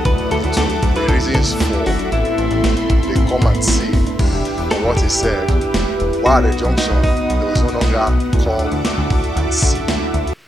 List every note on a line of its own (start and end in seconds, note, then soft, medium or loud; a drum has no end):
0.00 2.08 F#5 medium
0.05 0.16 D2 loud
0.05 2.08 F#3 medium
0.05 2.08 A3 medium
0.05 2.08 D4 medium
0.05 2.08 E4 medium
0.05 0.29 F#4 loud
0.05 4.15 A4 medium
0.05 0.31 B4 loud
0.05 4.15 E5 medium
0.05 2.10 D6 medium
0.05 kick loud
0.05 closed hi-hat medium
0.18 closed hi-hat soft
0.31 0.42 D2 loud
0.31 0.43 F#4 medium
0.31 0.56 A4 medium
0.31 closed hi-hat medium
0.44 0.55 D2 loud
0.44 0.56 E4 medium
0.44 closed hi-hat medium
0.57 0.68 D2 loud
0.57 0.80 D4 medium
0.57 0.96 A4 medium
0.57 snare loud
0.57 closed hi-hat medium
0.70 closed hi-hat medium
0.83 0.94 D2 loud
0.83 0.95 F#4 medium
0.83 kick medium
0.83 closed hi-hat medium
0.96 1.08 F#4 medium
0.96 1.09 B4 loud
0.96 closed hi-hat medium
1.09 1.20 D2 loud
1.09 1.20 D4 medium
1.09 1.16 A4 loud
1.09 kick loud
1.09 closed hi-hat medium
1.22 1.33 E4 medium
1.22 closed hi-hat soft
1.34 1.46 D3 loud
1.34 1.46 E4 medium
1.34 1.88 A4 loud
1.34 kick loud
1.34 closed hi-hat medium
1.47 1.59 B3 medium
1.47 closed hi-hat medium
1.60 1.72 D2 loud
1.60 1.84 E4 medium
1.60 snare loud
1.60 closed hi-hat medium
1.73 closed hi-hat soft
1.86 1.97 G1 loud
1.86 1.98 D4 medium
1.86 2.12 F#4 medium
1.86 open hi-hat medium
1.99 2.11 D4 medium
1.99 closed hi-hat medium
2.12 2.23 A1 loud
2.12 4.15 A3 medium
2.12 4.15 B3 medium
2.12 4.15 C4 medium
2.12 4.15 E4 medium
2.12 2.36 E4 loud
2.12 3.64 E4 medium
2.12 4.17 B5 medium
2.12 4.17 C6 medium
2.12 closed hi-hat medium
2.25 closed hi-hat soft
2.38 2.49 A1 loud
2.38 2.50 E4 medium
2.38 closed hi-hat medium
2.51 2.62 A1 loud
2.51 2.63 C4 medium
2.51 closed hi-hat soft
2.64 2.75 A1 loud
2.64 2.87 B3 medium
2.64 snare loud
2.64 closed hi-hat medium
2.77 closed hi-hat medium
2.90 3.01 A1 loud
2.90 3.01 E4 medium
2.90 kick loud
2.90 closed hi-hat medium
3.03 3.14 E4 medium
3.03 closed hi-hat medium
3.16 3.27 A1 loud
3.16 3.27 C4 medium
3.16 kick loud
3.16 closed hi-hat medium
3.28 3.40 E4 medium
3.28 closed hi-hat soft
3.42 3.53 A2 loud
3.42 3.53 E4 medium
3.42 kick loud
3.42 closed hi-hat medium
3.55 3.66 B3 medium
3.55 closed hi-hat medium
3.67 3.78 A1 loud
3.67 3.91 E4 medium
3.67 snare loud
3.67 closed hi-hat medium
3.81 closed hi-hat soft
3.93 4.04 F#1 medium
3.93 4.05 D4 medium
3.93 kick medium
3.93 open hi-hat medium
4.06 4.18 D4 medium
4.06 closed hi-hat medium
4.19 4.30 E1 loud
4.19 6.22 D4 medium
4.19 6.22 E4 medium
4.19 6.22 G4 medium
4.19 8.29 B4 medium
4.19 6.24 E5 medium
4.19 6.24 G5 medium
4.19 6.24 D6 medium
4.19 kick loud
4.19 closed hi-hat medium
4.19 crash loud
4.32 4.43 E1 loud
4.45 closed hi-hat medium
4.58 4.69 E1 medium
4.58 closed hi-hat soft
4.71 4.98 A4 loud
4.71 snare loud
4.71 closed hi-hat medium
4.84 4.95 E1 loud
4.97 5.08 E1 loud
4.97 6.22 G4 loud
4.97 kick medium
4.97 open hi-hat medium
5.10 closed hi-hat medium
5.23 5.34 E1 loud
5.23 closed hi-hat medium
5.48 5.59 E2 loud
5.48 kick loud
5.48 closed hi-hat medium
5.61 closed hi-hat medium
5.74 5.85 E1 loud
5.74 snare loud
5.74 closed hi-hat medium
6.00 6.11 E1 medium
6.00 closed hi-hat medium
6.13 closed hi-hat medium
6.26 6.37 B1 loud
6.26 8.29 B3 medium
6.26 8.29 D#4 medium
6.26 6.77 F#4 loud
6.26 8.29 F#4 medium
6.26 8.31 D#5 medium
6.26 10.34 F#5 medium
6.26 8.31 D#6 medium
6.26 closed hi-hat medium
6.39 6.50 B1 loud
6.52 closed hi-hat medium
6.65 6.76 B1 loud
6.65 closed hi-hat soft
6.78 7.02 D#4 medium
6.78 snare loud
6.78 closed hi-hat medium
6.91 7.02 B1 loud
7.04 7.15 B1 loud
7.04 8.03 D#4 medium
7.04 kick medium
7.04 open hi-hat medium
7.17 closed hi-hat medium
7.29 7.40 B1 loud
7.29 closed hi-hat medium
7.55 7.66 B2 loud
7.55 kick loud
7.55 closed hi-hat medium
7.68 closed hi-hat medium
7.81 7.92 B1 loud
7.81 snare loud
7.81 closed hi-hat medium
8.07 8.18 B1 loud
8.07 closed hi-hat medium
8.20 closed hi-hat medium
8.33 8.44 D2 loud
8.33 10.34 D4 medium
8.33 10.34 E4 medium
8.33 10.34 F#4 medium
8.33 10.34 A4 medium
8.33 10.34 E5 medium
8.33 10.34 D6 medium
8.33 kick loud
8.33 closed hi-hat medium
8.46 8.57 D2 medium
8.59 closed hi-hat medium
8.72 8.83 D2 loud
8.72 closed hi-hat soft
8.85 snare loud
8.85 closed hi-hat medium
8.98 9.09 D2 loud
9.10 9.21 D2 loud
9.10 kick medium
9.10 open hi-hat medium
9.24 closed hi-hat medium
9.36 9.47 D2 loud
9.36 closed hi-hat medium
9.62 9.73 D3 loud
9.62 kick loud
9.62 closed hi-hat medium
9.75 closed hi-hat medium
9.88 9.99 D2 loud
9.88 snare loud
9.88 closed hi-hat medium
10.14 10.25 D2 loud
10.14 closed hi-hat medium
10.27 closed hi-hat medium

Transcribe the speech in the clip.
into the reasons for the come and see from what he said. While at the junction, there was no longer come and see.